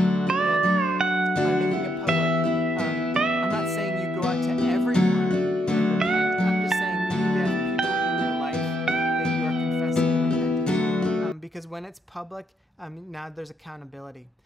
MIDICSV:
0, 0, Header, 1, 3, 480
1, 0, Start_track
1, 0, Tempo, 715990
1, 1394, Time_signature, 4, 2, 24, 8
1, 7589, End_track
2, 0, Start_track
2, 0, Title_t, "Pedal steel guitar"
2, 0, Program_c, 0, 26
2, 200, Note_on_c, 0, 74, 83
2, 562, Note_off_c, 0, 74, 0
2, 562, Note_on_c, 0, 72, 83
2, 674, Note_on_c, 0, 78, 99
2, 691, Note_off_c, 0, 72, 0
2, 1369, Note_off_c, 0, 78, 0
2, 1399, Note_on_c, 0, 76, 95
2, 2092, Note_off_c, 0, 76, 0
2, 2120, Note_on_c, 0, 76, 72
2, 2812, Note_off_c, 0, 76, 0
2, 4032, Note_on_c, 0, 78, 85
2, 4503, Note_on_c, 0, 81, 100
2, 4530, Note_off_c, 0, 78, 0
2, 5220, Note_off_c, 0, 81, 0
2, 5222, Note_on_c, 0, 79, 92
2, 5922, Note_off_c, 0, 79, 0
2, 5951, Note_on_c, 0, 79, 75
2, 6414, Note_off_c, 0, 79, 0
2, 6414, Note_on_c, 0, 78, 75
2, 6646, Note_off_c, 0, 78, 0
2, 7589, End_track
3, 0, Start_track
3, 0, Title_t, "Steel-string acoustic guitar"
3, 0, Program_c, 1, 25
3, 0, Note_on_c, 1, 50, 77
3, 0, Note_on_c, 1, 54, 75
3, 0, Note_on_c, 1, 57, 84
3, 0, Note_on_c, 1, 62, 78
3, 0, Note_on_c, 1, 66, 92
3, 171, Note_off_c, 1, 66, 0
3, 179, Note_on_c, 1, 66, 54
3, 181, Note_off_c, 1, 62, 0
3, 189, Note_on_c, 1, 62, 45
3, 190, Note_off_c, 1, 50, 0
3, 190, Note_off_c, 1, 57, 0
3, 191, Note_off_c, 1, 54, 0
3, 198, Note_on_c, 1, 57, 43
3, 422, Note_off_c, 1, 57, 0
3, 424, Note_on_c, 1, 54, 56
3, 425, Note_off_c, 1, 66, 0
3, 427, Note_off_c, 1, 62, 0
3, 430, Note_on_c, 1, 57, 56
3, 435, Note_on_c, 1, 62, 57
3, 439, Note_on_c, 1, 66, 57
3, 904, Note_off_c, 1, 54, 0
3, 909, Note_off_c, 1, 57, 0
3, 909, Note_on_c, 1, 50, 67
3, 910, Note_off_c, 1, 62, 0
3, 912, Note_on_c, 1, 54, 70
3, 917, Note_off_c, 1, 66, 0
3, 917, Note_on_c, 1, 57, 71
3, 918, Note_on_c, 1, 62, 79
3, 924, Note_on_c, 1, 66, 85
3, 1145, Note_off_c, 1, 66, 0
3, 1148, Note_on_c, 1, 67, 49
3, 1151, Note_off_c, 1, 50, 0
3, 1153, Note_off_c, 1, 54, 0
3, 1155, Note_off_c, 1, 57, 0
3, 1156, Note_off_c, 1, 62, 0
3, 1160, Note_on_c, 1, 64, 50
3, 1168, Note_on_c, 1, 59, 39
3, 1383, Note_off_c, 1, 59, 0
3, 1386, Note_on_c, 1, 52, 70
3, 1387, Note_off_c, 1, 64, 0
3, 1391, Note_off_c, 1, 67, 0
3, 1391, Note_on_c, 1, 59, 75
3, 1395, Note_on_c, 1, 64, 82
3, 1400, Note_on_c, 1, 67, 79
3, 1626, Note_off_c, 1, 67, 0
3, 1631, Note_off_c, 1, 52, 0
3, 1633, Note_off_c, 1, 59, 0
3, 1634, Note_on_c, 1, 67, 51
3, 1635, Note_off_c, 1, 64, 0
3, 1643, Note_on_c, 1, 64, 48
3, 1651, Note_on_c, 1, 59, 42
3, 1864, Note_off_c, 1, 59, 0
3, 1867, Note_on_c, 1, 52, 68
3, 1868, Note_off_c, 1, 64, 0
3, 1872, Note_off_c, 1, 67, 0
3, 1872, Note_on_c, 1, 59, 70
3, 1876, Note_on_c, 1, 64, 72
3, 1880, Note_on_c, 1, 67, 73
3, 2098, Note_off_c, 1, 67, 0
3, 2106, Note_off_c, 1, 64, 0
3, 2106, Note_on_c, 1, 67, 51
3, 2112, Note_off_c, 1, 52, 0
3, 2114, Note_on_c, 1, 64, 45
3, 2115, Note_off_c, 1, 59, 0
3, 2125, Note_on_c, 1, 59, 41
3, 2347, Note_off_c, 1, 59, 0
3, 2348, Note_on_c, 1, 52, 55
3, 2352, Note_off_c, 1, 67, 0
3, 2353, Note_off_c, 1, 64, 0
3, 2355, Note_on_c, 1, 59, 53
3, 2361, Note_on_c, 1, 64, 53
3, 2366, Note_on_c, 1, 67, 58
3, 2823, Note_off_c, 1, 52, 0
3, 2828, Note_off_c, 1, 59, 0
3, 2828, Note_off_c, 1, 64, 0
3, 2831, Note_on_c, 1, 52, 80
3, 2833, Note_off_c, 1, 67, 0
3, 2836, Note_on_c, 1, 59, 75
3, 2836, Note_on_c, 1, 64, 84
3, 2841, Note_on_c, 1, 67, 90
3, 3063, Note_off_c, 1, 67, 0
3, 3071, Note_on_c, 1, 67, 59
3, 3074, Note_off_c, 1, 52, 0
3, 3077, Note_off_c, 1, 59, 0
3, 3077, Note_off_c, 1, 64, 0
3, 3088, Note_on_c, 1, 64, 54
3, 3093, Note_on_c, 1, 59, 52
3, 3314, Note_on_c, 1, 50, 84
3, 3315, Note_off_c, 1, 67, 0
3, 3317, Note_on_c, 1, 54, 93
3, 3319, Note_off_c, 1, 59, 0
3, 3320, Note_off_c, 1, 64, 0
3, 3321, Note_on_c, 1, 57, 86
3, 3322, Note_on_c, 1, 62, 95
3, 3330, Note_on_c, 1, 66, 96
3, 3549, Note_off_c, 1, 66, 0
3, 3556, Note_off_c, 1, 50, 0
3, 3557, Note_on_c, 1, 66, 58
3, 3558, Note_off_c, 1, 54, 0
3, 3560, Note_off_c, 1, 57, 0
3, 3560, Note_off_c, 1, 62, 0
3, 3571, Note_on_c, 1, 62, 46
3, 3579, Note_on_c, 1, 57, 50
3, 3798, Note_off_c, 1, 66, 0
3, 3800, Note_off_c, 1, 57, 0
3, 3804, Note_on_c, 1, 50, 77
3, 3805, Note_off_c, 1, 62, 0
3, 3806, Note_on_c, 1, 54, 78
3, 3808, Note_on_c, 1, 57, 78
3, 3813, Note_on_c, 1, 62, 82
3, 3819, Note_on_c, 1, 66, 84
3, 4033, Note_off_c, 1, 66, 0
3, 4041, Note_off_c, 1, 50, 0
3, 4041, Note_on_c, 1, 66, 55
3, 4042, Note_off_c, 1, 54, 0
3, 4043, Note_off_c, 1, 57, 0
3, 4046, Note_off_c, 1, 62, 0
3, 4054, Note_on_c, 1, 62, 44
3, 4061, Note_on_c, 1, 57, 42
3, 4277, Note_on_c, 1, 54, 57
3, 4280, Note_off_c, 1, 66, 0
3, 4281, Note_off_c, 1, 57, 0
3, 4286, Note_off_c, 1, 62, 0
3, 4289, Note_on_c, 1, 57, 57
3, 4294, Note_on_c, 1, 62, 57
3, 4296, Note_on_c, 1, 66, 57
3, 4758, Note_off_c, 1, 54, 0
3, 4760, Note_off_c, 1, 57, 0
3, 4761, Note_on_c, 1, 50, 73
3, 4763, Note_off_c, 1, 62, 0
3, 4765, Note_on_c, 1, 54, 72
3, 4766, Note_off_c, 1, 66, 0
3, 4768, Note_on_c, 1, 57, 73
3, 4771, Note_on_c, 1, 62, 81
3, 4774, Note_on_c, 1, 66, 77
3, 4994, Note_off_c, 1, 66, 0
3, 4996, Note_on_c, 1, 67, 51
3, 4999, Note_off_c, 1, 50, 0
3, 5001, Note_off_c, 1, 54, 0
3, 5003, Note_off_c, 1, 57, 0
3, 5004, Note_off_c, 1, 62, 0
3, 5007, Note_on_c, 1, 64, 45
3, 5011, Note_on_c, 1, 59, 45
3, 5237, Note_off_c, 1, 67, 0
3, 5240, Note_off_c, 1, 59, 0
3, 5243, Note_off_c, 1, 64, 0
3, 5244, Note_on_c, 1, 52, 81
3, 5248, Note_on_c, 1, 59, 79
3, 5253, Note_on_c, 1, 64, 87
3, 5256, Note_on_c, 1, 67, 88
3, 5474, Note_off_c, 1, 67, 0
3, 5481, Note_off_c, 1, 52, 0
3, 5482, Note_on_c, 1, 67, 48
3, 5483, Note_off_c, 1, 59, 0
3, 5483, Note_off_c, 1, 64, 0
3, 5491, Note_on_c, 1, 64, 46
3, 5502, Note_on_c, 1, 59, 42
3, 5717, Note_off_c, 1, 59, 0
3, 5718, Note_off_c, 1, 64, 0
3, 5718, Note_on_c, 1, 52, 72
3, 5720, Note_off_c, 1, 67, 0
3, 5725, Note_on_c, 1, 59, 81
3, 5726, Note_on_c, 1, 64, 83
3, 5732, Note_on_c, 1, 67, 74
3, 5948, Note_off_c, 1, 67, 0
3, 5956, Note_off_c, 1, 64, 0
3, 5956, Note_on_c, 1, 67, 53
3, 5957, Note_off_c, 1, 52, 0
3, 5961, Note_off_c, 1, 59, 0
3, 5964, Note_on_c, 1, 64, 47
3, 5973, Note_on_c, 1, 59, 42
3, 6192, Note_off_c, 1, 59, 0
3, 6196, Note_off_c, 1, 67, 0
3, 6200, Note_off_c, 1, 64, 0
3, 6200, Note_on_c, 1, 52, 53
3, 6200, Note_on_c, 1, 59, 63
3, 6209, Note_on_c, 1, 64, 61
3, 6217, Note_on_c, 1, 67, 60
3, 6667, Note_off_c, 1, 52, 0
3, 6672, Note_off_c, 1, 59, 0
3, 6674, Note_off_c, 1, 64, 0
3, 6675, Note_off_c, 1, 67, 0
3, 6675, Note_on_c, 1, 52, 76
3, 6680, Note_on_c, 1, 59, 90
3, 6682, Note_on_c, 1, 64, 86
3, 6683, Note_on_c, 1, 67, 83
3, 6901, Note_off_c, 1, 67, 0
3, 6909, Note_on_c, 1, 67, 59
3, 6912, Note_off_c, 1, 64, 0
3, 6915, Note_off_c, 1, 52, 0
3, 6917, Note_off_c, 1, 59, 0
3, 6920, Note_on_c, 1, 64, 51
3, 6926, Note_on_c, 1, 59, 47
3, 7149, Note_on_c, 1, 50, 82
3, 7151, Note_off_c, 1, 67, 0
3, 7153, Note_on_c, 1, 54, 88
3, 7155, Note_off_c, 1, 64, 0
3, 7156, Note_off_c, 1, 59, 0
3, 7158, Note_on_c, 1, 62, 90
3, 7159, Note_on_c, 1, 57, 92
3, 7165, Note_on_c, 1, 66, 94
3, 7382, Note_off_c, 1, 66, 0
3, 7390, Note_on_c, 1, 66, 62
3, 7391, Note_off_c, 1, 50, 0
3, 7393, Note_off_c, 1, 54, 0
3, 7396, Note_off_c, 1, 57, 0
3, 7396, Note_off_c, 1, 62, 0
3, 7405, Note_on_c, 1, 62, 52
3, 7410, Note_on_c, 1, 57, 50
3, 7589, Note_off_c, 1, 57, 0
3, 7589, Note_off_c, 1, 62, 0
3, 7589, Note_off_c, 1, 66, 0
3, 7589, End_track
0, 0, End_of_file